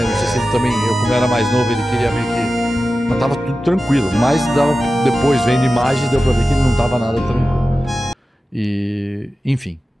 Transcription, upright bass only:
\new Staff \with { instrumentName = "Upright bass" } { \clef bass \time 6/8 \key bes \mixolydian \tempo 4. = 59 aes,,4 aes,8 aes,,4 aes,,8 | bes,,4 bes,8 bes,,4 bes,,8 | bes,,4 bes,8 bes,,4 g,,8 | f,,4 f,8 f,,4 g,,8 | }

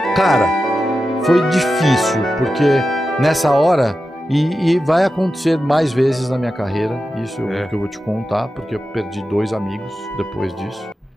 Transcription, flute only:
\new Staff \with { instrumentName = "Flute" } { \time 6/8 \key e \minor \tempo 4. = 99 g''2~ g''8 r8 | b'8 dis''8 e''8 fis''8 c''8 dis''8 | e''2~ e''8 r8 | e''8 fis''8 g''8 a''8 g''8 a''8 |
b''2~ b''8 r8 | dis''8 e''8 fis''8 a''8 g''8 e''8 | fis''4. r8 g''8 fis''8 | e''8 fis''8 g''8 a''8 g''8 a''8 |
b''4. a''8 g''8 fis''8 | }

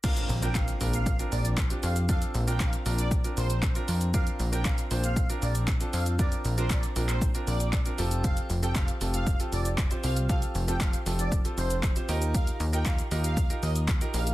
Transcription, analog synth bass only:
\new Staff \with { instrumentName = "Analog synth bass" } { \clef bass \time 4/4 \key bes \major \tempo 4 = 117 r8 bes,,4 bes,,4 bes,,4 f,8~ | f,8 bes,,4 bes,,4 bes,,4 f,8~ | f,8 bes,,4 bes,,4 bes,,4 f,8~ | f,8 bes,,4 bes,,4 bes,,4 f,,8~ |
f,,8 f,,4 f,,4 f,,4 c,8~ | c,8 f,,4 f,,4 f,,4 ees,8~ | ees,8 ees,4 ees,4 ees,4 bes,,8 | }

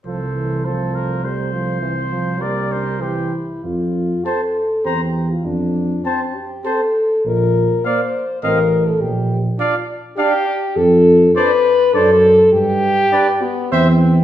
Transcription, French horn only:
\new Staff \with { instrumentName = "French horn" } { \time 3/4 \key f \major \tempo 4 = 101 a2. | c'4 bes8 d'8 e'4 | f'4 a'4 g'8. f'16 | d'4 c'8 g'8 a'4 |
bes'4 c''4 bes'8. a'16 | g'8. r16 f'8 r8 g'4 | \key d \dorian a'4 b'4 a'4 | g'4. b8 c'4 | }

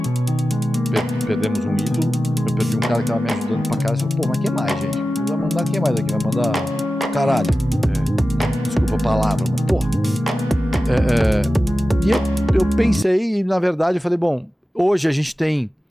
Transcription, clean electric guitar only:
\new Staff \with { instrumentName = "Clean electric guitar" } { \clef bass \time 4/4 \key gis \minor \tempo 4 = 129 b,8 dis8 gis8 ais8 b8 ais8 gis8 dis8 | b,8 dis8 gis8 ais8 b8 ais8 gis8 dis8 | cis8 e8 gis8 cis'8 cis''8 cis'8 gis8 e8 | cis8 e8 gis8 cis'8 cis''8 cis'8 gis8 e8 |
b,8 dis8 gis8 ais8 b8 ais8 gis8 dis8 | b,8 dis8 gis8 ais8 b8 ais8 gis8 dis8 | cis8 e8 gis8 cis'8 cis''8 cis'8 gis8 e8 | }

